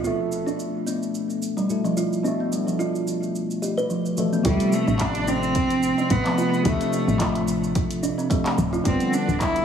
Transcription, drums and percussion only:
0.04 cabasa soft
0.32 cabasa medium
0.48 cabasa soft
0.59 cabasa soft
0.87 cabasa medium
1.03 cabasa soft
1.15 cabasa soft
1.30 cabasa soft
1.42 cabasa medium
1.58 cabasa soft
1.70 cabasa soft
1.85 cabasa soft
1.97 cabasa medium
2.13 cabasa soft
2.25 cabasa soft
2.52 cabasa medium
2.68 cabasa soft
2.80 cabasa soft
2.95 cabasa soft
3.08 cabasa medium
3.23 cabasa soft
3.35 cabasa soft
3.51 cabasa soft
3.63 cabasa medium
3.78 cabasa soft
3.90 cabasa soft
4.06 cabasa soft
4.17 cabasa medium
4.33 cabasa soft
4.45 kick loud
4.45 closed hi-hat medium
4.45 cabasa soft
4.60 closed hi-hat soft
4.60 cabasa soft
4.72 cabasa medium
4.88 cabasa soft
4.99 kick loud
4.99 clap medium
4.99 closed hi-hat medium
4.99 cabasa soft
5.15 closed hi-hat soft
5.28 cabasa medium
5.43 cabasa soft
5.55 kick loud
5.55 closed hi-hat medium
5.55 cabasa soft
5.70 closed hi-hat soft
5.70 cabasa soft
5.83 cabasa medium
5.98 cabasa soft
6.10 kick loud
6.10 closed hi-hat medium
6.10 cabasa soft
6.26 clap medium
6.26 closed hi-hat soft
6.38 cabasa medium
6.54 cabasa soft
6.65 kick loud
6.65 closed hi-hat medium
6.65 cabasa soft
6.81 closed hi-hat soft
6.81 cabasa soft
6.93 cabasa medium
7.08 cabasa soft
7.20 kick loud
7.20 clap medium
7.20 closed hi-hat medium
7.20 cabasa soft
7.35 closed hi-hat soft
7.48 cabasa medium
7.64 cabasa soft
7.75 kick loud
7.75 closed hi-hat medium
7.75 cabasa soft
7.91 closed hi-hat soft
7.91 cabasa soft
8.03 cabasa medium
8.19 cabasa soft
8.31 kick loud
8.31 closed hi-hat medium
8.31 cabasa soft
8.46 clap medium
8.46 closed hi-hat soft
8.58 cabasa medium
8.74 cabasa soft
8.85 kick loud
8.85 closed hi-hat medium
8.85 cabasa medium
9.00 closed hi-hat soft
9.00 cabasa soft
9.13 cabasa medium
9.29 cabasa soft
9.41 kick loud
9.41 clap medium
9.41 closed hi-hat medium
9.41 cabasa soft
9.56 closed hi-hat soft

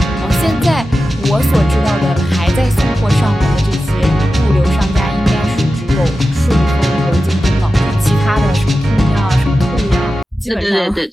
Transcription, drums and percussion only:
0.01 shekere medium
0.16 snare soft
0.30 kick medium
0.30 snare medium
0.30 closed hi-hat soft
0.30 high conga medium
0.30 shekere medium
0.47 snare soft
0.47 shekere soft
0.62 closed hi-hat medium
0.62 low conga medium
0.62 shekere medium
0.78 closed hi-hat soft
0.92 kick medium
0.92 open hi-hat medium
0.92 low conga medium
0.92 shekere soft
1.10 shekere medium
1.23 closed hi-hat medium
1.23 shekere medium
1.40 closed hi-hat soft
1.54 snare medium
1.54 closed hi-hat medium
1.54 high conga medium
1.71 closed hi-hat soft
1.71 shekere soft
1.85 closed hi-hat medium
1.85 shekere medium
2.01 closed hi-hat soft
2.01 high conga medium
2.16 closed hi-hat medium
2.16 high conga medium
2.16 low conga medium
2.16 shekere soft
2.32 snare medium
2.32 closed hi-hat soft
2.32 shekere medium
2.46 kick medium
2.46 closed hi-hat medium
2.46 shekere medium
2.63 snare soft
2.63 closed hi-hat soft
2.78 kick medium
2.78 snare medium
2.78 closed hi-hat soft
2.78 high conga medium
2.78 shekere medium
2.94 snare soft
2.94 closed hi-hat soft
2.94 shekere soft
3.09 closed hi-hat medium
3.09 low conga medium
3.09 shekere medium
3.26 closed hi-hat soft
3.40 kick medium
3.40 open hi-hat medium
3.40 low conga medium
3.40 shekere soft
3.56 closed hi-hat soft
3.56 shekere medium
3.71 closed hi-hat medium
3.71 shekere medium
3.87 closed hi-hat soft
4.03 kick medium
4.03 snare medium
4.03 closed hi-hat soft
4.03 high conga medium
4.19 snare soft
4.19 shekere soft
4.34 closed hi-hat medium
4.34 shekere medium
4.50 high conga medium
4.65 snare soft
4.65 closed hi-hat soft
4.65 high conga medium
4.65 low conga medium
4.65 shekere soft
4.81 kick medium
4.81 snare medium
4.81 shekere medium
4.96 kick medium
4.96 closed hi-hat medium
4.96 shekere medium
5.26 kick medium
5.26 snare medium
5.26 closed hi-hat medium
5.26 high conga medium
5.26 shekere medium
5.44 shekere soft
5.58 closed hi-hat medium
5.58 shekere medium
5.74 closed hi-hat soft
5.88 kick medium
5.88 open hi-hat medium
5.88 low conga medium
5.88 shekere soft
6.04 snare soft
6.04 shekere medium
6.19 closed hi-hat medium
6.19 shekere medium
6.35 closed hi-hat soft
6.50 snare medium
6.50 closed hi-hat medium
6.50 high conga medium
6.67 closed hi-hat soft
6.67 shekere soft
6.82 snare soft
6.82 closed hi-hat medium
6.82 shekere medium
6.98 closed hi-hat soft
6.98 high conga medium
7.12 snare soft
7.12 closed hi-hat soft
7.12 high conga medium
7.12 low conga medium
7.12 shekere soft
7.29 snare medium
7.29 closed hi-hat soft
7.29 shekere medium
7.43 kick medium
7.43 closed hi-hat medium
7.43 low conga medium
7.43 shekere medium
7.59 closed hi-hat soft
7.74 kick medium
7.74 snare medium
7.74 closed hi-hat medium
7.74 high conga medium
7.74 shekere medium
7.90 closed hi-hat soft
7.90 high conga medium
7.90 shekere soft
8.05 closed hi-hat medium
8.05 shekere medium
8.21 closed hi-hat soft
8.36 kick medium
8.36 open hi-hat medium
8.36 low conga medium
8.36 shekere soft
8.53 closed hi-hat soft
8.53 shekere medium
8.67 closed hi-hat medium
8.67 shekere medium
8.83 closed hi-hat soft
8.98 kick medium
8.98 snare medium
8.98 closed hi-hat soft
8.98 high conga medium
9.17 shekere soft
9.29 snare soft
9.29 closed hi-hat medium
9.29 shekere medium
9.46 high conga medium
9.60 closed hi-hat soft
9.60 high conga medium
9.60 low conga medium
9.60 shekere soft
9.77 kick medium
9.77 snare medium
9.77 shekere medium
9.92 kick medium
9.92 closed hi-hat medium
9.92 shekere medium

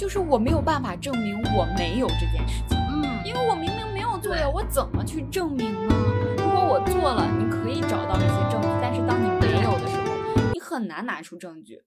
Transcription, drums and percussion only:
0.16 frame drum medium
0.47 frame drum medium
1.43 frame drum medium
1.76 frame drum medium
2.39 frame drum medium
2.71 frame drum medium
3.67 frame drum medium
3.99 frame drum soft
4.62 frame drum medium
4.94 frame drum medium
5.90 frame drum medium
5.90 darbuka dum medium
6.21 darbuka tek medium
6.21 frame drum medium
6.54 darbuka ka soft
6.86 darbuka tek medium
6.86 frame drum medium
7.17 darbuka dum medium
7.17 frame drum medium
7.49 darbuka ka soft
7.98 darbuka ka soft
8.12 darbuka dum loud
8.12 frame drum medium
8.44 darbuka tek medium
8.77 darbuka ka soft
9.08 darbuka tek medium
9.08 frame drum medium
9.40 darbuka dum medium
9.40 frame drum medium
10.03 darbuka ka soft
10.20 darbuka ka soft
10.36 darbuka dum medium
10.36 frame drum medium

